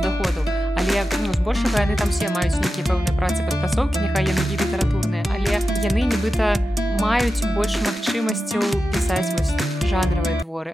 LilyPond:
<<
  \new Staff \with { instrumentName = "Ambient pad" } { \time 4/4 \key d \minor \tempo 4 = 138 r1 | r1 | r1 | r1 |
r1 | <d' c'' d''>1 | }
  \new Staff \with { instrumentName = "Nylon-string guitar" } { \time 4/4 \key d \minor d'4 e'4. d'4 bes8 | g'8 f'8 e'8. d'8. f'4 e'8 | d'4 e'4. f'8 d'4 | g'8 f'8 e'8. d'8. f'4 e'8 |
d'4 e'4. d'4 bes8 | g'8 f'8 e'8. d'8. f'4 e'8 | }
  \new Staff \with { instrumentName = "Synth pluck" } { \clef bass \time 4/4 \key d \minor r1 | d8 a8 f8 d8 d8 a8 d8 a8 | d8 a8 f8 d8 d8 a8 d8 a8 | g8 bes8 a8 g8 g8 bes8 g8 bes8 |
g8 bes8 a8 g8 g8 bes8 g8 bes8 | d8 a8 f8 d8 d8 a8 d8 a8 | }
  \new Staff \with { instrumentName = "808-style bass" } { \clef bass \time 4/4 \key d \minor a,,16 g,,16 g,,2~ g,,8 g,,4 | d,8 d,8 f8 d,8 d8 d,8 d,4 | e,16 d,16 d,2~ d,8 a,4 | g,,8 g,,8. bes,,16 d,4 g,,8 g,,4 |
a,,16 g,,16 g,,4. r2 | d,8 d,8 f8 d,8 d8 d,8 d,4 | }
  \new DrumStaff \with { instrumentName = "Drums" } \drummode { \time 4/4 r8 <hc bd sn>8 r8. sn16 <hc sn>8 <hc sn>8 bd8. sn16 | \tuplet 3/2 { <hh bd>16 r16 r16 <hc hh bd sn>16 hh16 hh16 hh16 hh16 hh16 <hh bd>16 r16 r16 } <hc hh sn>8 <hh bd>8 <hh bd>8 hh8 | hh8 <hh bd>8 hh8 hh16 sn16 <hc hh sn>8 <hc sn>8 <hh bd>8 hh8 | \tuplet 3/2 { <hh bd>16 r16 r16 <hc hh bd sn>16 hh16 hh16 hh16 hh16 hh16 <hh bd>16 r16 r16 } <hc hh sn>8 <hh bd>8 <hh bd>8 hh8 |
\tuplet 3/2 { hh16 r16 r16 <hc hh hho bd sn>16 hh16 hh16 } hh8 hh16 sn16 <hc hh sn>8 <hc sn>8 hh8 hh16 sn16 | \tuplet 3/2 { <hh bd>16 r16 r16 <hc hh bd sn>16 hh16 hh16 hh16 hh16 hh16 <hh bd>16 r16 r16 } <hc hh sn>8 <hh bd>8 <hh bd>8 hh8 | }
>>